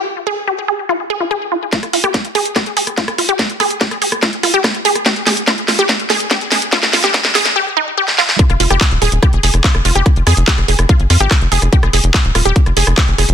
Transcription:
<<
  \new Staff \with { instrumentName = "Synth arpeggio sound" } { \time 4/4 \key ees \mixolydian \tempo 4 = 144 r8 aes'16 r16 g'16 r16 aes'16 r16 f'16 r16 aes'16 f'16 aes'16 r16 f'16 r16 | f'16 r16 f'16 g'16 r8 aes'16 r16 g'16 r16 aes'16 r16 f'16 r16 f'16 g'16 | r8 aes'16 r16 g'16 r16 aes'16 r16 f'16 r16 f'16 g'16 r8 aes'16 r16 | g'16 r16 aes'16 r16 f'16 r16 f'16 g'16 r8 aes'16 r16 g'16 r16 aes'16 r16 |
f'16 r16 f'16 g'16 r8 aes'16 r16 g'16 r16 ees'16 r16 g'16 r16 f'16 r16 | f'16 r16 f'16 g'16 r8 aes'16 r16 g'16 r16 aes'16 r16 f'16 r16 f'16 g'16 | r8 aes'16 r16 g'16 r16 aes'16 r16 f'16 r16 f'16 g'16 r8 aes'16 r16 | g'16 r16 aes'16 r16 f'16 r16 f'16 g'16 r8 aes'16 r16 g'16 r16 aes'16 r16 | }
  \new Staff \with { instrumentName = "Analog synth bass" } { \clef bass \time 4/4 \key ees \mixolydian r1 | r1 | r1 | r1 |
r1 | r16 f,,16 f,,16 f,,16 r16 ees,,16 ees,,16 ees,,16 r16 f,,16 f,,16 f,,16 r16 f,,16 f,,16 f,,16 | r16 f,,16 f,16 f,,16 r16 f,,16 f,,16 f,,16 r16 g,,16 f,16 aes,,16 r16 f,,16 f,,16 f,,16 | r16 f,,16 f,,16 f,,16 r16 ees,,16 ees,,16 ees,,16 r16 f,,16 f,,16 f,,16 r16 f,,16 f,,16 f,,16 | }
  \new DrumStaff \with { instrumentName = "Drums" } \drummode { \time 4/4 r4 r4 r4 r4 | <hh bd sn>16 <hh ss>16 hho16 <hh ss>16 <hh bd sn>16 hh16 <hho ss>16 hh16 <hh bd ss sn>16 hh16 hho16 <hh ss>16 <hh bd sn>16 <hh ss>16 hho16 hh16 | <hh bd ss sn>16 hh16 <hho ss>16 hh16 <hh bd sn>16 <hh ss>16 hho16 <hh ss>16 <hh bd sn>16 hh16 <hho ss>16 hh16 <hh bd ss sn>16 hh16 hho16 <hh ss>16 | <hh bd sn>16 hh16 <hho sn>16 hh16 <hh bd sn>16 hh16 <hho sn>16 hh16 <hh bd sn>16 hh16 <hho sn>16 hh16 <hh bd sn>16 hh16 <hho sn>16 hh16 |
<hh bd sn>16 <hh sn>16 <hho sn>16 <hh sn>16 <hh bd sn>16 <hh sn>16 <hho sn>16 <hh sn>16 r4 r16 sn16 sn16 sn16 | <hh bd>16 <hh ss>16 hho16 <hh ss>16 <hc hh bd>16 hh16 <hho ss>16 hh16 <hh bd ss>16 hh16 hho16 <hh ss>16 <hc hh bd>16 <hh ss>16 hho16 hh16 | <hh bd ss>16 hh16 <hho ss>16 hh16 <hc hh bd>16 <hh ss>16 hho16 <hh ss>16 <hh bd>16 hh16 <hho ss>16 hh16 <hc hh bd ss>16 hh16 hho16 <hh ss>16 | <hh bd>16 <hh ss>16 hho16 hh16 <hc hh bd ss>16 hh16 <hho ss>16 hh16 <hh bd>16 <hh ss>16 hho16 <hh ss>16 <hc hh bd>16 hh16 <hho ss>16 hh16 | }
>>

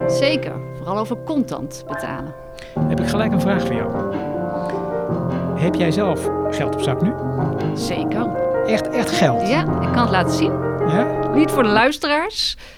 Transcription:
\new Staff \with { instrumentName = "Grand piano" } { \time 6/8 \key c \major \tempo 4. = 52 << { c''4. r8 <e'' c''' g''' a'''>4 | \key f \dorian r2. | r2. | r2. |
r2. | } \\ { <c e c' g' a'>2. | <ees,, ees,>16 bes,16 f16 c'16 g'16 bes'16 g,16 d16 f16 d'16 g'16 bes'16 | <f,, f,>16 c16 aes16 ees'16 g'16 bes'16 aes'16 ees''16 aes'16 g'16 aes16 c16 | <aes,, aes,>16 ees16 bes16 ees'16 f'16 c''16 bes'16 ees''16 bes'16 f'16 bes16 ees16 |
<f,, f,>16 c16 aes16 ees'16 g'16 bes'16 aes'16 ees''16 aes'16 g'16 aes16 c16 | } >> }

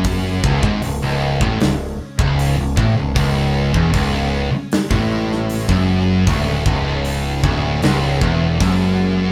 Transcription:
<<
  \new Staff \with { instrumentName = "String machine" } { \clef bass \time 4/4 \key cis \phrygian \tempo 4 = 77 <cis gis cis'>1~ | <cis gis cis'>1~ | <cis gis cis'>1 | }
  \new Staff \with { instrumentName = "Distorted electric guitar" } { \clef bass \time 4/4 \key cis \phrygian fis,8 cis,16 gis,16 cis,16 cis,8 a,16 cis,8 r16 cis,8 cis,16 a,16 cis,16 | cis,8. e,16 cis,8. r8 a,4 fis,8. | d,8 cis,4 d,8 cis,8 e,8 fis,4 | }
  \new Staff \with { instrumentName = "Distorted electric guitar" } { \clef bass \time 4/4 \key cis \phrygian fis,8 cis,16 gis,16 cis,16 cis,8 a,16 cis,8 r16 cis,8 cis,16 a,16 cis,16 | cis,8. e,16 cis,8. r8 a,4 fis,8. | d,8 cis,4 d,8 cis,8 e,8 fis,4 | }
  \new Staff \with { instrumentName = "Overdriven electric guitar" } { \clef bass \time 4/4 \key cis \phrygian fis,8 cis,16 gis,16 cis,16 cis,8 a,16 cis,8 r16 cis,8 cis,16 a,16 cis,16 | cis,8. e,16 cis,8. r8 a,4 fis,8. | d,8 cis,4 d,8 cis,8 e,8 fis,4 | }
  \new Staff \with { instrumentName = "Picked electric bass" } { \clef bass \time 4/4 \key cis \phrygian fis,,8 cis,,16 gis,,16 cis,,16 cis,,8 a,,16 cis,,8 r16 cis,,8 cis,,16 a,,16 cis,,16 | cis,,8. e,,16 cis,,8. r8 a,,4 fis,,8. | d,,8 cis,,4 d,,8 cis,,8 e,,8 fis,,4 | }
  \new DrumStaff \with { instrumentName = "Drums" } \drummode { \time 4/4 <hho bd>8 bd16 bd16 hho8. bd16 <hho sn>8. bd16 hho8 bd8 | <hho bd>8. bd16 <hho bd>4 <hho sn>16 bd8 sn16 hho16 bd8. | <hho bd>8 bd8 hho8 bd8 <hho sn>8 bd8 <hho bd>4 | }
>>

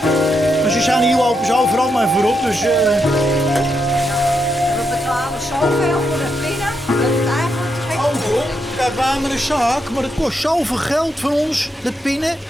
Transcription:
<<
  \new Staff \with { instrumentName = "Soft synth lead" } { \time 4/4 \key bes \dorian \tempo 4 = 70 ees''8. f''8. g''4. ees''4 | f''2. r4 | r1 | }
  \new Staff \with { instrumentName = "Grand piano" } { \time 4/4 \key bes \dorian <ees des' f' g' bes' c''>2.~ <ees des' f' g' bes' c''>8 <des ees' f' aes' bes' c''>8~ | <des ees' f' aes' bes' c''>2~ <des ees' f' aes' bes' c''>8 <des ees' f' aes' bes'>4. | <bes, des' f' aes' bes' c''>1 | }
>>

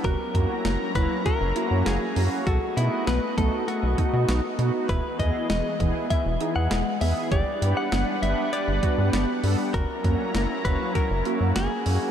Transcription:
<<
  \new Staff \with { instrumentName = "Clean electric guitar" } { \time 4/4 \key fis \dorian \tempo 4 = 99 ais'4. b'8 ais'4 gis'4 | fis'8 e'8 b'8 a'8 fis'4. r8 | b'8 dis''8 dis''4 e''8. fis''8. e''8 | d''8. fis''8. e''8 d''4 r4 |
ais'4. b'8 ais'4 gis'4 | }
  \new Staff \with { instrumentName = "Analog polysynth" } { \time 4/4 \key fis \dorian r8 <ais cis' fis'>8 r8 <ais cis' e'>8 r8 <ais cis' fis'>16 <ais cis' fis'>8 r16 <ais cis' fis'>16 <ais cis' fis'>16 | r8 <b dis' fis'>8 r8 <b dis' fis'>8 r8 <b dis' fis'>16 <b dis' fis'>8 r16 <b dis' fis'>16 <b dis' fis'>16 | r8 <b e' gis'>8 r8 <b e' gis'>8 r8 <b e' gis'>16 <b e' gis'>8 r16 <b e' gis'>16 <b e' gis'>16 | r8 <b d' g'>8 r8 <b d' g'>8 r8 <b d' fis'>16 <b d' g'>8 r16 <b d' a'>16 <b d' g'>16 |
r8 <ais cis' fis'>8 r8 <ais cis' fis'>8 r8 <ais cis' fis'>16 <ais cis' fis'>8 r16 <ais cis' fis'>16 <ais cis' fis'>16 | }
  \new Staff \with { instrumentName = "Analog synth pad" } { \time 4/4 \key fis \dorian <fis cis' e' ais''>1 | <a b dis''>1 | <e b gis'>1 | <g d' b' fis''>1 |
<fis cis' e' ais''>1 | }
  \new Staff \with { instrumentName = "Synth pluck" } { \time 4/4 \key fis \dorian fis'8 r8 ais8 fis8 fis'8 e'8 ais8 r8 | a'8 r8 b8 a8 a'8 dis'8 b8 r8 | e'8 r8 gis8 e8 e'8 dis'8 gis8 r8 | g'8 r8 b8 g8 g'8 fis'8 b8 r8 |
fis'8 r8 ais8 fis8 fis'8 e'8 ais8 r8 | }
  \new Staff \with { instrumentName = "Analog synth bass" } { \clef bass \time 4/4 \key fis \dorian fis,,16 r16 fis,16 r16 fis,,16 r16 fis,,16 r8 fis,,16 r16 fis,16 fis,,16 r16 fis,16 r16 | b,,16 r16 b,16 r16 b,,16 r16 b,,16 r8 b,,16 r16 b,16 b,,16 r16 b,16 r16 | e,,16 r16 e,16 r16 e,,16 r16 e,,16 r8 e,,16 r16 e,16 e,,16 r16 e,16 r16 | g,,16 r16 g,16 r16 g,,16 r16 g,,16 r8 g,,16 r16 g,16 g,,16 r16 g,16 r16 |
fis,,16 r16 fis,16 r16 fis,,16 r16 fis,,16 r8 fis,,16 r16 fis,16 fis,,16 r16 fis,16 r16 | }
  \new DrumStaff \with { instrumentName = "Drums" } \drummode { \time 4/4 <hh bd>8 <hh bd>8 <hh sn>8 <hh bd>8 <hh bd>8 hh8 <hh sn>8 hho8 | <hh bd>8 hh8 <hh sn>8 <hh bd>8 hh8 <hh bd>8 <hh sn>8 hh8 | <hh bd>8 <hh bd>8 <hh sn>8 <hh bd>8 <hh bd>8 hh8 <hh sn>8 hho8 | <hh bd>8 hh8 <hh sn>8 hh8 hh8 <hh bd>8 <hh sn>8 hho8 |
<hh bd>8 <hh bd>8 <hh sn>8 <hh bd>8 <hh bd>8 hh8 <hh sn>8 hho8 | }
>>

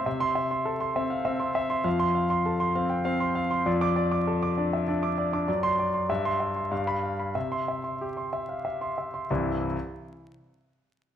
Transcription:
<<
  \new Staff \with { instrumentName = "Grand piano" } { \time 3/4 \key c \major \tempo 4 = 98 << { r16 c'''8 r2 r16 | r16 c'''8 r2 r16 | r16 d'''8 r2 r16 | r16 c'''8 r8 c'''8 r8 b''8 r16 |
r16 c'''8 r2 r16 | <c, g, e g c' e'>8 r2 r8 | } \\ { e''8 e''16 c'''16 a'16 c'''16 e''16 f''16 e''16 c'''16 e''16 c'''16 | f''8 f''16 c'''16 a'16 c'''16 f''16 g''16 f''16 c'''16 f''16 c'''16 | d''8 d''16 d'''16 a'16 d'''16 d''16 e''16 d''16 d'''16 d''16 d'''16 | d''8 d''16 c'''16 e''8 e''16 c'''16 f''8 f''16 b''16 |
e''8 e''16 c'''16 g'16 c'''16 e''16 f''16 e''16 c'''16 e''16 c'''16 | r2. | } >> }
  \new Staff \with { instrumentName = "Grand piano" } { \clef bass \time 3/4 \key c \major c4. c'8 c'8 r8 | f,4. c'8 c'8 r8 | f,4. d'8 d'8 r16 d'16 | fis,4 g,4 g,4 |
c2. | r2. | }
>>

